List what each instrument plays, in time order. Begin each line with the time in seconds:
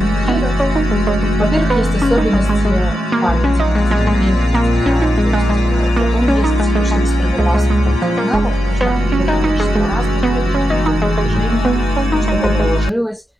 Already playing: sub bass F#1, ambient pad E3 G#3 A3 C#4 F#4
0.28 synth pluck B3
0.60 synth pluck C#4
0.75 synth pluck D#4
0.91 synth pluck G#3
1.07 synth pluck G#3
1.23 synth pluck G#3
1.70 synth pluck B3
2.02 synth pluck C#4
2.17 synth pluck D#4
2.33 sub bass G#1, synth pluck G#3
2.49 synth pluck G#3
2.65 synth pluck G#3
2.97 ambient pad A#2 A#3 C4 F4
3.12 synth pluck A#3
3.28 sub bass A#1
3.44 synth pluck C#4
3.60 synth pluck D#4
3.75 synth pluck G#3
3.91 synth pluck G#3
4.07 synth pluck G#3
4.54 synth pluck A#3
4.86 sub bass A#1, synth pluck C#4
5.02 synth pluck D#4
5.18 synth pluck G#3
5.33 synth pluck G#3
5.49 synth pluck G#3, ambient pad C#4
5.96 synth pluck A#3
6.28 synth pluck C#4
6.44 synth pluck D#4
6.60 synth pluck G#3
6.75 synth pluck G#3
6.91 synth pluck G#3
7.39 sub bass C2, synth pluck G#3
7.54 synth pluck G#3
7.70 synth pluck G#3
7.86 synth pluck G#2
8.02 synth pluck F3
8.18 synth pluck A#3
8.33 sub bass F#1, ambient pad E3 G#3 A3 F#4, synth pluck G#3
8.81 synth pluck B3
9.12 synth pluck C#4
9.28 synth pluck D#4
9.44 synth pluck D#4
9.60 synth pluck G#3
9.75 synth pluck G#3
9.91 sub bass F#1
10.23 synth pluck B3
10.54 synth pluck C#4
10.70 synth pluck D#4
10.86 synth pluck D#4, ambient pad D#4
11.02 synth pluck G#3
11.18 synth pluck G#3
11.65 synth pluck B3
11.96 synth pluck C#4
12.12 synth pluck D#4
12.28 synth pluck D#4
12.44 sub bass G#1, synth pluck G#3
12.60 synth pluck G#3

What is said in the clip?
неделю. Во-первых, есть особенности памяти, закрепления mm. материала. То есть э, потом есть, чтобы сформировался двигательный навык, нужно определенное количество раз повторить какое-то движение, mm. чтобы оно уложилось,